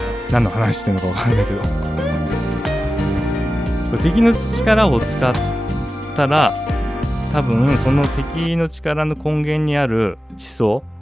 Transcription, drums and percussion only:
0.29 kick medium
0.29 open hi-hat loud
0.29 shaker medium
0.49 shaker medium
0.64 shaker medium
0.97 open hi-hat medium
0.97 shaker medium
1.16 shaker medium
1.30 kick loud
1.30 shaker medium
1.63 kick loud
1.63 open hi-hat medium
1.63 shaker medium
1.85 shaker medium
1.99 shaker medium
2.31 open hi-hat medium
2.31 shaker medium
2.51 shaker medium
2.65 kick loud
2.65 clap medium
2.65 shaker medium
2.98 open hi-hat medium
2.98 shaker medium
3.18 shaker medium
3.34 shaker soft
3.66 kick medium
3.66 open hi-hat medium
3.66 shaker medium
3.85 shaker medium
4.00 kick loud
4.00 shaker soft
4.33 open hi-hat medium
4.33 shaker medium
4.53 shaker medium
4.69 shaker soft
5.01 open hi-hat medium
5.01 shaker medium
5.21 shaker medium
5.35 kick loud
5.35 clap medium
5.35 shaker medium
5.68 kick medium
5.68 open hi-hat medium
5.68 shaker medium
5.88 shaker medium
6.02 shaker soft
6.35 open hi-hat medium
6.35 shaker medium
6.55 shaker medium
6.69 kick loud
6.69 shaker medium
7.03 kick loud
7.03 open hi-hat loud
7.03 shaker medium
7.23 shaker medium
7.37 shaker soft
7.71 open hi-hat medium
7.71 shaker medium
7.90 shaker medium
8.04 kick loud
8.04 clap medium
8.04 shaker soft
8.38 open hi-hat medium
8.38 shaker medium

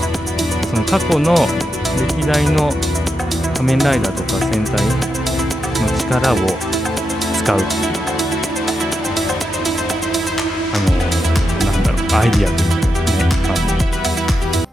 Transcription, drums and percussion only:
0.03 shaker soft
0.14 kick loud
0.14 mid tom medium
0.14 shaker medium
0.27 shaker soft
0.39 open hi-hat loud
0.39 shaker medium
0.51 shaker soft
0.63 kick loud
0.63 mid tom medium
0.63 shaker medium
0.76 shaker soft
0.88 mid tom medium
0.88 open hi-hat loud
0.88 shaker medium
1.00 shaker soft
1.12 kick loud
1.12 mid tom medium
1.12 shaker medium
1.24 shaker soft
1.36 open hi-hat loud
1.36 shaker soft
1.49 mid tom medium
1.49 shaker soft
1.61 kick loud
1.61 mid tom medium
1.61 shaker medium
1.73 shaker soft
1.85 open hi-hat loud
1.85 shaker medium
1.98 shaker soft
2.09 kick loud
2.09 mid tom medium
2.09 shaker medium
2.22 shaker soft
2.34 open hi-hat loud
2.34 shaker medium
2.46 shaker soft
2.58 kick loud
2.58 mid tom medium
2.58 shaker medium
2.71 shaker soft
2.83 mid tom medium
2.83 open hi-hat loud
2.83 shaker medium
2.95 shaker soft
3.07 kick loud
3.07 mid tom medium
3.07 shaker medium
3.19 low woodblock medium
3.19 shaker soft
3.31 open hi-hat loud
3.31 mid tom medium
3.31 shaker soft
3.44 shaker soft
3.56 kick loud
3.56 shaker medium
3.68 shaker soft
3.80 open hi-hat medium
3.80 mid tom medium
3.80 low woodblock medium
3.80 shaker medium
3.93 shaker soft
4.04 kick loud
4.04 mid tom medium
4.04 shaker medium
4.17 shaker soft
4.29 open hi-hat loud
4.29 mid tom medium
4.29 shaker medium
4.41 low woodblock medium
4.41 shaker soft
4.53 kick loud
4.53 mid tom medium
4.53 shaker medium
4.66 shaker soft
4.78 mid tom loud
4.78 open hi-hat medium
4.78 mid tom medium
4.78 shaker medium
4.90 shaker soft
5.02 kick loud
5.02 mid tom medium
5.02 low woodblock medium
5.02 shaker medium
5.15 shaker soft
5.27 open hi-hat loud
5.27 mid tom medium
5.27 shaker medium
5.39 mid tom medium
5.39 shaker soft
5.51 kick loud
5.51 mid tom medium
5.51 shaker medium
5.63 low woodblock medium
5.63 shaker soft
5.75 open hi-hat medium
5.75 mid tom medium
5.75 shaker medium
5.88 shaker soft
6.00 kick loud
6.00 mid tom medium
6.00 shaker medium
6.12 shaker soft
6.24 open hi-hat loud
6.24 mid tom medium
6.24 low woodblock medium
6.24 shaker medium
6.37 shaker soft
6.48 kick loud
6.48 mid tom medium
6.48 shaker medium
6.61 shaker soft
6.73 mid tom loud
6.73 open hi-hat medium
6.73 mid tom loud
6.73 shaker medium
6.85 low woodblock medium
6.85 shaker soft
6.97 kick loud
6.97 mid tom medium
6.97 shaker medium
7.10 mid tom medium
7.10 shaker soft
7.22 open hi-hat loud
7.22 mid tom medium
7.22 shaker medium
7.34 mid tom medium
7.34 shaker soft
7.46 kick loud
7.46 mid tom loud
7.46 low woodblock medium
7.46 shaker medium
7.58 mid tom medium
7.58 shaker soft
7.70 open hi-hat medium
7.70 mid tom medium
7.70 shaker medium
7.83 mid tom medium
7.83 shaker soft
7.95 kick loud
7.95 mid tom medium
7.95 mid tom loud
7.95 shaker medium
8.07 mid tom medium
8.07 low woodblock soft
8.07 shaker soft
8.19 open hi-hat loud
8.19 mid tom loud
8.19 shaker medium
8.32 mid tom medium
8.32 shaker soft
8.44 kick loud
8.44 mid tom loud
8.44 shaker medium
8.56 mid tom medium
8.56 shaker soft
8.68 mid tom loud
8.68 open hi-hat medium
8.68 mid tom loud
8.68 low woodblock medium
8.68 shaker medium
8.80 mid tom medium
8.80 shaker soft
8.92 kick loud
8.92 mid tom loud
8.92 shaker medium
9.05 mid tom loud
9.05 shaker soft
9.17 open hi-hat loud
9.17 mid tom loud
9.17 shaker medium
9.29 mid tom medium
9.29 low woodblock soft
9.29 shaker soft
9.41 kick loud
9.41 mid tom loud
9.41 shaker medium
9.53 mid tom loud
9.53 shaker soft
9.65 open hi-hat medium
9.65 mid tom loud
9.65 shaker medium
9.78 mid tom medium
9.78 shaker soft
9.90 kick loud
9.90 mid tom loud
9.90 low woodblock medium
9.90 shaker medium
10.02 mid tom medium
10.02 shaker soft
10.14 open hi-hat loud
10.14 mid tom loud
10.14 shaker medium
10.27 mid tom medium
10.27 shaker soft
10.39 clap loud
10.75 clap medium
10.88 kick loud
10.88 shaker medium
11.00 low woodblock medium
11.00 shaker soft
11.12 open hi-hat loud
11.12 shaker medium
11.24 shaker soft
11.36 kick loud
11.36 clap loud
11.36 shaker medium
11.49 shaker soft
11.61 open hi-hat medium
11.61 low woodblock medium
11.61 shaker medium
11.73 shaker soft
11.85 kick loud
11.85 mid tom medium
11.85 shaker medium
11.97 shaker soft
12.09 open hi-hat loud
12.09 shaker medium
12.22 low woodblock medium
12.22 shaker soft
12.34 kick loud
12.34 clap loud
12.34 shaker medium
12.46 shaker soft
12.58 mid tom loud
12.58 open hi-hat medium
12.58 shaker medium
12.71 shaker soft
12.83 kick loud
12.83 low woodblock medium
12.83 shaker medium
12.95 shaker soft
13.07 open hi-hat loud
13.07 shaker medium
13.20 mid tom medium
13.20 shaker soft
13.31 kick loud
13.31 clap loud
13.31 shaker medium
13.44 low woodblock medium
13.44 shaker soft
13.56 open hi-hat loud
13.56 shaker medium
13.68 shaker soft
13.80 kick loud
13.80 shaker medium
13.93 shaker soft
14.05 open hi-hat loud
14.05 low woodblock soft
14.05 shaker medium
14.17 shaker soft
14.29 kick loud
14.29 clap loud
14.29 shaker medium
14.41 shaker soft
14.53 mid tom medium
14.53 open hi-hat loud
14.53 shaker medium

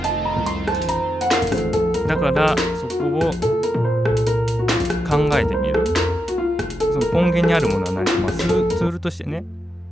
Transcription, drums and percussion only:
0.04 closed hi-hat medium
0.46 closed hi-hat medium
0.68 cross-stick loud
0.68 closed hi-hat soft
0.75 closed hi-hat medium
0.82 closed hi-hat medium
0.89 closed hi-hat medium
1.21 closed hi-hat medium
1.31 snare loud
1.31 clap loud
1.42 closed hi-hat medium
1.47 closed hi-hat medium
1.52 cross-stick loud
1.52 closed hi-hat medium
1.52 open hi-hat medium
1.58 closed hi-hat medium
1.73 closed hi-hat medium
1.94 closed hi-hat medium
2.36 cross-stick loud
2.48 closed hi-hat medium
2.58 snare loud
2.58 clap medium
2.58 closed hi-hat medium
2.90 closed hi-hat medium
3.21 cross-stick loud
3.21 closed hi-hat medium
3.32 closed hi-hat medium
3.42 closed hi-hat medium
3.63 closed hi-hat medium
4.05 cross-stick medium
4.17 closed hi-hat medium
4.27 closed hi-hat medium
4.48 closed hi-hat medium
4.69 snare loud
4.69 clap medium
4.69 closed hi-hat soft
4.75 closed hi-hat medium
4.80 closed hi-hat medium
4.85 closed hi-hat medium
4.90 cross-stick loud
4.90 closed hi-hat medium
5.11 closed hi-hat medium
5.32 closed hi-hat medium
5.74 cross-stick loud
5.86 closed hi-hat medium
5.96 snare loud
5.96 clap medium
5.96 closed hi-hat medium
6.28 closed hi-hat medium
6.59 cross-stick loud
6.59 closed hi-hat medium
6.70 closed hi-hat medium
6.80 closed hi-hat medium
7.01 closed hi-hat medium
7.44 cross-stick medium
7.55 closed hi-hat soft
7.60 closed hi-hat medium
7.65 closed hi-hat medium
7.70 closed hi-hat medium
7.86 closed hi-hat medium
8.07 snare loud
8.07 clap medium
8.07 closed hi-hat medium
8.28 cross-stick loud
8.28 closed hi-hat medium
8.39 snare medium
8.49 closed hi-hat medium
8.70 closed hi-hat medium

